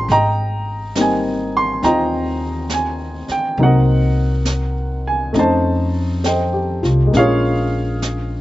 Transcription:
Already playing: G3 F4 C#5 G5 A5 A#5 C6
0.09 G#1 D#5 G5 A#5, brush sweep, snare
0.95 G3 A#3 C4 D#4, snare, hi-hat pedal
1.01 G#5
1.57 C6
1.82 D#2 C4 D#4 F4 D#5 G5 A#5, brush sweep, snare
2.70 G#5, snare, hi-hat pedal
3.28 G5, muted upright bass stroke, snare
3.57 C2 F#3 A#3 C4 D#4, brush sweep
3.63 A#4 D#5 F#5
4.45 snare, hi-hat pedal
5.07 G#5
5.33 F2 A3 C4 C#4 D#4, brush sweep, snare
5.39 C5 D#5 A5
6.24 A4 D#5 G5, snare, hi-hat pedal
6.28 C5
6.53 G4
6.83 C2 F4, snare
7.07 G#3
7.11 A#1 A#3 C#4, brush sweep, snare
7.17 F4 G#4 C#5 F5
8.02 snare, hi-hat pedal

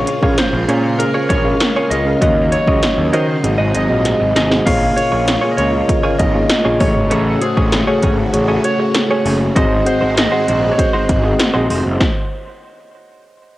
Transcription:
Already playing: A#2 C#3 G#3 A#3 C#4 F4 G#4 A#4 C#5 F5
0.07 muted clean electric guitar stroke, closed hi-hat
0.21 A#1 C#4 F4 G#4 A#4 C#5 F5, kick
0.38 C5, snare, closed hi-hat
0.53 A#1, muted clean electric guitar stroke
0.68 A#2 C#4 F4 G#4 A#4 C#5 F5, closed hi-hat
0.84 muted clean electric guitar stroke
0.98 C#4 G#4 A#4 F5, muted clean electric guitar stroke, closed hi-hat
1.14 C#4 F4 G#4 C#5
1.29 A#1 C#4 F4 G#4 C#5, kick, closed hi-hat
1.44 C#4 G#4 A#4 F5, muted clean electric guitar stroke
1.60 muted clean electric guitar stroke, snare, closed hi-hat
1.76 C#4 F4 G#4 C#5
1.90 C#2 C#4 F4 G#4 C#5 D#5, closed hi-hat
2.05 C#4 G#4 A#4 F5, muted clean electric guitar stroke
2.20 D#2 D#3 F#3 C#4 D#4 F#4 A#4 D#5, kick, closed hi-hat
2.38 muted clean electric guitar stroke
2.52 C#5, muted clean electric guitar stroke, closed hi-hat
2.66 C#2 C#4 F#4 A#4 D#5, kick
2.83 snare, closed hi-hat
2.98 D#2, muted clean electric guitar stroke
3.12 D#3 C#4 F#4 A#4 C5 D#5, closed hi-hat
3.28 muted clean electric guitar stroke
3.43 G#1 G#2 C3 G#3 C4 F#4 G#4 D#5, muted clean electric guitar stroke, closed hi-hat
3.58 G#1 C4 F#4 G#4 D#5
3.73 G#1 C4 F#4 G#4 D#5, closed hi-hat
3.89 A#1 C4 F#4 G#4 D#5, muted clean electric guitar stroke
4.05 snare, closed hi-hat
4.20 G#1, muted clean electric guitar stroke
4.36 G#1 C4 F#4 G#4 D#5, snare, closed hi-hat
4.50 C4 F#4 G#4 D#5, muted clean electric guitar stroke, snare
4.65 A#1 A#2 C#3 A#3 F4 G#4 C#5 F5, kick, closed hi-hat, crash
4.96 A#3 F4 G#4 C#5, muted clean electric guitar stroke, closed hi-hat
5.12 A#1 A#3 F4 G#4 C#5
5.27 muted clean electric guitar stroke, snare, closed hi-hat
5.41 A#3 F4 G#4 C#5
5.51 D#5
5.57 C#2 A#3 F4 G#4 C#5, closed hi-hat
5.72 muted clean electric guitar stroke
5.88 A#3 F4 G#4 A#4, muted clean electric guitar stroke, kick, closed hi-hat
6.03 A#3 F4 G#4 C#5
6.18 G#1 D#5, muted clean electric guitar stroke, kick, closed hi-hat
6.34 A#3 F4 G#4 C#5, muted clean electric guitar stroke
6.49 muted clean electric guitar stroke, snare, closed hi-hat
6.64 A#1 A#3 F4 G#4 C#5
6.80 A1 A2 A3 C#4 F#4 G#4 C#5, kick, open hi-hat
6.95 G#1, muted clean electric guitar stroke
7.10 A1 A3 C#4 G#4 A4 C#5, closed hi-hat
7.41 A3 F#4 G#4 C5, muted clean electric guitar stroke, closed hi-hat
7.57 A1 A3 C#4 G#4 C#5, kick
7.72 muted clean electric guitar stroke, snare, closed hi-hat
7.87 A3 C#4 F#4 G#4 C#5
8.03 G#1 A3 C#4 G#4 C#5, kick, closed hi-hat
8.18 muted clean electric guitar stroke
8.33 A1 A3 F#4 G#4 C#5, muted clean electric guitar stroke, closed hi-hat
8.48 A3 C#4 G#4 C#5
8.64 C#5, muted clean electric guitar stroke, closed hi-hat
8.79 A3 F#4 G#4 C#5, muted clean electric guitar stroke
8.95 muted clean electric guitar stroke, snare, closed hi-hat
9.09 A3 C#4 F#4 G#4 C#5
9.26 F#1 A3 C#4 G#4 C#5, open hi-hat
9.41 muted clean electric guitar stroke
9.55 G#1 G#2 D#3 G#3 C4 D#4 F#4 G#4 C5 D#5, kick, closed hi-hat
9.85 C4 F#4 G#4 C5 F#5, muted clean electric guitar stroke, closed hi-hat
10.01 G#1 G#3 D#4 F#4 C5
10.16 D#5, muted clean electric guitar stroke, snare, closed hi-hat
10.31 G#3 C4 D#4 F#4 G#4 C5 F#5
10.47 A#1 G#3 D#4 F#4 C5, closed hi-hat
10.62 muted clean electric guitar stroke
10.71 C#5
10.78 C4 F#4 G#4 C5 D#5, muted clean electric guitar stroke, kick, closed hi-hat
10.93 G#3 D#4 F#4 C5
11.09 G#1, kick, closed hi-hat
11.24 C4 F#4 G#4 D#5, muted clean electric guitar stroke
11.39 muted clean electric guitar stroke, snare, closed hi-hat
11.54 A#1 G#3 C4 D#4 F#4 G#4 C5 D#5
11.69 F1 G#3 D#4 F#4 C5, open hi-hat
11.85 F#1, muted clean electric guitar stroke
12.00 kick, snare

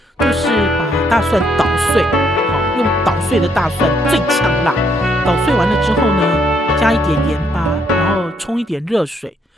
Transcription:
0.19 E1 D3 E3 G#3 B3 C#4 D4 E4 G#4 B4
0.44 D4 E4 G4 B4
0.51 G#4
0.56 E1 E4
0.92 E1 D4 E4 G#4 B4
1.16 E1 E4
1.40 E1 F#4 G#4
1.64 E1 E4
1.88 E1 D4
2.12 F#1 F#3 A3 C#4 E4 F#4 A4 C#5
2.36 E4 F#4 A4 B4
2.48 F#1 E4
2.84 F#1 E4 F#4 A4 C#5
3.09 F#1
3.33 F#1 C#4
3.57 F#1
3.79 B1 B2 D3 F#3 B3 D4 F#4 B4 C#5
4.05 C#4 D4
4.28 D4 F#4 B4 C#5
4.41 B1 E4
4.76 B1 D4 F#4 B4 E5
5.01 B1 F#4
5.25 B1 F#4 A4
5.49 B1 E4 B4
5.73 C#2 D4
5.96 D2 D3 A3 C#4 D4 F#4 A4 C#5
6.20 D4 F#4 A4 D5
6.33 D2 D4
6.68 D2 D4 F#4 A4 C#5
6.93 D2
7.17 D2 C#4
7.41 D2
7.65 E1 D4
7.89 F#1 F#2 E3 F#3 A3 C#4 E4 F#4 A4 C#5

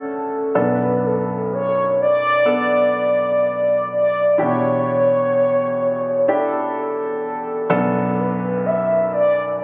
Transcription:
Already playing: D2 A2 C#4 D4 F#4 A4
0.55 B1 F#2 B3 D4 A4 B4
1.06 A4
1.53 C#5
2.01 D5
2.45 B3 D4 A4
3.91 D5
4.38 E2 B2 D4 E4 G4 C#5
6.28 D4 E4 G4 A4
7.70 B1 F#2 B3 D4 A4
8.20 B4
8.66 E5
9.12 D5

